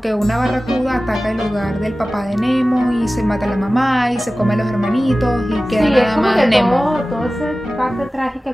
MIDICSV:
0, 0, Header, 1, 9, 480
1, 0, Start_track
1, 0, Key_signature, -6, "minor"
1, 0, Tempo, 466200
1, 214, Time_signature, 6, 3, 24, 8
1, 8337, End_track
2, 0, Start_track
2, 0, Title_t, "Violin section"
2, 0, Program_c, 0, 48
2, 464, Note_on_c, 0, 75, 37
2, 539, Note_off_c, 0, 75, 0
2, 703, Note_on_c, 0, 75, 42
2, 778, Note_off_c, 0, 75, 0
2, 1182, Note_on_c, 0, 74, 44
2, 1259, Note_off_c, 0, 74, 0
2, 1429, Note_on_c, 0, 74, 41
2, 1505, Note_off_c, 0, 74, 0
2, 2145, Note_on_c, 0, 78, 41
2, 2322, Note_off_c, 0, 78, 0
2, 2862, Note_on_c, 0, 78, 44
2, 3040, Note_off_c, 0, 78, 0
2, 3583, Note_on_c, 0, 80, 44
2, 3756, Note_off_c, 0, 80, 0
2, 4299, Note_on_c, 0, 80, 54
2, 4471, Note_off_c, 0, 80, 0
2, 5006, Note_on_c, 0, 77, 52
2, 5183, Note_off_c, 0, 77, 0
2, 5731, Note_on_c, 0, 78, 49
2, 5908, Note_off_c, 0, 78, 0
2, 6448, Note_on_c, 0, 78, 38
2, 6629, Note_off_c, 0, 78, 0
2, 7177, Note_on_c, 0, 77, 41
2, 7356, Note_off_c, 0, 77, 0
2, 7892, Note_on_c, 0, 78, 45
2, 8072, Note_off_c, 0, 78, 0
2, 8337, End_track
3, 0, Start_track
3, 0, Title_t, "Violin section"
3, 0, Program_c, 1, 48
3, 461, Note_on_c, 1, 66, 36
3, 537, Note_off_c, 1, 66, 0
3, 705, Note_on_c, 1, 66, 39
3, 780, Note_off_c, 1, 66, 0
3, 1184, Note_on_c, 1, 65, 42
3, 1260, Note_off_c, 1, 65, 0
3, 1431, Note_on_c, 1, 65, 39
3, 1507, Note_off_c, 1, 65, 0
3, 2142, Note_on_c, 1, 75, 36
3, 2321, Note_off_c, 1, 75, 0
3, 2862, Note_on_c, 1, 75, 43
3, 3040, Note_off_c, 1, 75, 0
3, 3588, Note_on_c, 1, 75, 45
3, 3759, Note_off_c, 1, 75, 0
3, 4296, Note_on_c, 1, 75, 57
3, 4469, Note_off_c, 1, 75, 0
3, 4996, Note_on_c, 1, 74, 50
3, 5178, Note_off_c, 1, 74, 0
3, 5721, Note_on_c, 1, 75, 50
3, 5902, Note_off_c, 1, 75, 0
3, 6445, Note_on_c, 1, 75, 39
3, 6628, Note_off_c, 1, 75, 0
3, 7182, Note_on_c, 1, 74, 38
3, 7359, Note_off_c, 1, 74, 0
3, 7892, Note_on_c, 1, 75, 40
3, 8072, Note_off_c, 1, 75, 0
3, 8337, End_track
4, 0, Start_track
4, 0, Title_t, "Clarinet"
4, 0, Program_c, 2, 71
4, 938, Note_on_c, 2, 65, 68
4, 1388, Note_off_c, 2, 65, 0
4, 1423, Note_on_c, 2, 68, 55
4, 1532, Note_off_c, 2, 68, 0
4, 1666, Note_on_c, 2, 70, 55
4, 2136, Note_off_c, 2, 70, 0
4, 2148, Note_on_c, 2, 68, 54
4, 2255, Note_off_c, 2, 68, 0
4, 2382, Note_on_c, 2, 66, 62
4, 2852, Note_off_c, 2, 66, 0
4, 2862, Note_on_c, 2, 65, 52
4, 3093, Note_off_c, 2, 65, 0
4, 3099, Note_on_c, 2, 63, 57
4, 3566, Note_off_c, 2, 63, 0
4, 3570, Note_on_c, 2, 68, 60
4, 3806, Note_off_c, 2, 68, 0
4, 4532, Note_on_c, 2, 65, 72
4, 4973, Note_off_c, 2, 65, 0
4, 5007, Note_on_c, 2, 66, 67
4, 5114, Note_off_c, 2, 66, 0
4, 5245, Note_on_c, 2, 68, 81
4, 5723, Note_on_c, 2, 66, 63
4, 5738, Note_off_c, 2, 68, 0
4, 5960, Note_off_c, 2, 66, 0
4, 5966, Note_on_c, 2, 70, 68
4, 6678, Note_off_c, 2, 70, 0
4, 6689, Note_on_c, 2, 65, 55
4, 7172, Note_on_c, 2, 68, 52
4, 7187, Note_off_c, 2, 65, 0
4, 7408, Note_off_c, 2, 68, 0
4, 7415, Note_on_c, 2, 70, 66
4, 7886, Note_off_c, 2, 70, 0
4, 7891, Note_on_c, 2, 68, 58
4, 8128, Note_off_c, 2, 68, 0
4, 8136, Note_on_c, 2, 66, 62
4, 8337, Note_off_c, 2, 66, 0
4, 8337, End_track
5, 0, Start_track
5, 0, Title_t, "Harp"
5, 0, Program_c, 3, 46
5, 219, Note_on_c, 3, 46, 38
5, 461, Note_on_c, 3, 63, 35
5, 702, Note_on_c, 3, 66, 37
5, 707, Note_on_c, 3, 70, 38
5, 925, Note_off_c, 3, 46, 0
5, 938, Note_on_c, 3, 46, 55
5, 958, Note_off_c, 3, 63, 0
5, 958, Note_off_c, 3, 66, 0
5, 1180, Note_on_c, 3, 62, 37
5, 1424, Note_on_c, 3, 65, 35
5, 1428, Note_on_c, 3, 68, 40
5, 1483, Note_on_c, 3, 51, 36
5, 1528, Note_on_c, 3, 63, 33
5, 1578, Note_on_c, 3, 66, 32
5, 1622, Note_on_c, 3, 75, 31
5, 1683, Note_off_c, 3, 46, 0
5, 1684, Note_off_c, 3, 62, 0
5, 1684, Note_off_c, 3, 65, 0
5, 1686, Note_off_c, 3, 68, 0
5, 2924, Note_on_c, 3, 47, 44
5, 2959, Note_off_c, 3, 63, 0
5, 2971, Note_on_c, 3, 63, 35
5, 3018, Note_on_c, 3, 68, 35
5, 3031, Note_off_c, 3, 51, 0
5, 3051, Note_off_c, 3, 75, 0
5, 3064, Note_on_c, 3, 75, 34
5, 3078, Note_off_c, 3, 66, 0
5, 3126, Note_off_c, 3, 70, 0
5, 4347, Note_on_c, 3, 46, 51
5, 4395, Note_on_c, 3, 58, 43
5, 4440, Note_on_c, 3, 65, 41
5, 4456, Note_off_c, 3, 47, 0
5, 4480, Note_off_c, 3, 63, 0
5, 4486, Note_on_c, 3, 74, 42
5, 4503, Note_off_c, 3, 68, 0
5, 4526, Note_off_c, 3, 75, 0
5, 5064, Note_on_c, 3, 47, 46
5, 5111, Note_on_c, 3, 54, 41
5, 5156, Note_on_c, 3, 63, 45
5, 5173, Note_off_c, 3, 46, 0
5, 5196, Note_off_c, 3, 58, 0
5, 5202, Note_on_c, 3, 75, 44
5, 5219, Note_off_c, 3, 65, 0
5, 5242, Note_off_c, 3, 74, 0
5, 5784, Note_on_c, 3, 46, 44
5, 5821, Note_off_c, 3, 54, 0
5, 5833, Note_on_c, 3, 54, 35
5, 5864, Note_off_c, 3, 63, 0
5, 5876, Note_on_c, 3, 63, 33
5, 5897, Note_off_c, 3, 47, 0
5, 5923, Note_on_c, 3, 70, 33
5, 6495, Note_off_c, 3, 46, 0
5, 6507, Note_on_c, 3, 46, 37
5, 6554, Note_on_c, 3, 53, 31
5, 6602, Note_on_c, 3, 62, 33
5, 6635, Note_off_c, 3, 70, 0
5, 6645, Note_off_c, 3, 54, 0
5, 6648, Note_on_c, 3, 70, 30
5, 6667, Note_off_c, 3, 63, 0
5, 6692, Note_off_c, 3, 75, 0
5, 7234, Note_on_c, 3, 51, 40
5, 7279, Note_on_c, 3, 54, 32
5, 7324, Note_on_c, 3, 63, 35
5, 7344, Note_off_c, 3, 46, 0
5, 7360, Note_off_c, 3, 70, 0
5, 7368, Note_off_c, 3, 53, 0
5, 7372, Note_on_c, 3, 70, 34
5, 7391, Note_off_c, 3, 62, 0
5, 8337, Note_off_c, 3, 51, 0
5, 8337, Note_off_c, 3, 54, 0
5, 8337, Note_off_c, 3, 63, 0
5, 8337, Note_off_c, 3, 70, 0
5, 8337, End_track
6, 0, Start_track
6, 0, Title_t, "Viola section"
6, 0, Program_c, 4, 48
6, 457, Note_on_c, 4, 58, 38
6, 534, Note_off_c, 4, 58, 0
6, 695, Note_on_c, 4, 58, 39
6, 772, Note_off_c, 4, 58, 0
6, 1177, Note_on_c, 4, 56, 36
6, 1255, Note_off_c, 4, 56, 0
6, 1420, Note_on_c, 4, 56, 39
6, 1498, Note_off_c, 4, 56, 0
6, 2140, Note_on_c, 4, 58, 39
6, 2320, Note_off_c, 4, 58, 0
6, 2866, Note_on_c, 4, 58, 47
6, 3042, Note_off_c, 4, 58, 0
6, 3578, Note_on_c, 4, 59, 49
6, 3754, Note_off_c, 4, 59, 0
6, 4291, Note_on_c, 4, 59, 53
6, 4467, Note_off_c, 4, 59, 0
6, 5007, Note_on_c, 4, 65, 50
6, 5183, Note_off_c, 4, 65, 0
6, 5726, Note_on_c, 4, 63, 49
6, 5905, Note_off_c, 4, 63, 0
6, 6443, Note_on_c, 4, 58, 35
6, 6627, Note_off_c, 4, 58, 0
6, 7170, Note_on_c, 4, 58, 40
6, 7352, Note_off_c, 4, 58, 0
6, 7890, Note_on_c, 4, 58, 41
6, 8071, Note_off_c, 4, 58, 0
6, 8337, End_track
7, 0, Start_track
7, 0, Title_t, "Cello section"
7, 0, Program_c, 5, 48
7, 215, Note_on_c, 5, 46, 47
7, 787, Note_off_c, 5, 46, 0
7, 935, Note_on_c, 5, 46, 59
7, 1512, Note_off_c, 5, 46, 0
7, 1663, Note_on_c, 5, 51, 49
7, 2234, Note_off_c, 5, 51, 0
7, 2385, Note_on_c, 5, 46, 51
7, 2954, Note_off_c, 5, 46, 0
7, 3101, Note_on_c, 5, 47, 53
7, 3666, Note_off_c, 5, 47, 0
7, 3815, Note_on_c, 5, 47, 59
7, 4379, Note_off_c, 5, 47, 0
7, 4525, Note_on_c, 5, 46, 63
7, 5093, Note_off_c, 5, 46, 0
7, 5241, Note_on_c, 5, 47, 61
7, 5815, Note_off_c, 5, 47, 0
7, 5961, Note_on_c, 5, 46, 55
7, 6540, Note_off_c, 5, 46, 0
7, 6686, Note_on_c, 5, 46, 49
7, 7265, Note_off_c, 5, 46, 0
7, 7409, Note_on_c, 5, 51, 52
7, 7983, Note_off_c, 5, 51, 0
7, 8128, Note_on_c, 5, 46, 57
7, 8337, Note_off_c, 5, 46, 0
7, 8337, End_track
8, 0, Start_track
8, 0, Title_t, "Double bass section"
8, 0, Program_c, 6, 48
8, 220, Note_on_c, 6, 34, 46
8, 789, Note_off_c, 6, 34, 0
8, 940, Note_on_c, 6, 34, 57
8, 1515, Note_off_c, 6, 34, 0
8, 1669, Note_on_c, 6, 39, 44
8, 2113, Note_off_c, 6, 39, 0
8, 3107, Note_on_c, 6, 35, 49
8, 3546, Note_off_c, 6, 35, 0
8, 4532, Note_on_c, 6, 34, 64
8, 4973, Note_off_c, 6, 34, 0
8, 5246, Note_on_c, 6, 35, 64
8, 5693, Note_off_c, 6, 35, 0
8, 5964, Note_on_c, 6, 34, 56
8, 6416, Note_off_c, 6, 34, 0
8, 6688, Note_on_c, 6, 34, 46
8, 7140, Note_off_c, 6, 34, 0
8, 7415, Note_on_c, 6, 39, 50
8, 7862, Note_off_c, 6, 39, 0
8, 8337, End_track
9, 0, Start_track
9, 0, Title_t, "Drums"
9, 222, Note_on_c, 9, 81, 27
9, 325, Note_off_c, 9, 81, 0
9, 8337, End_track
0, 0, End_of_file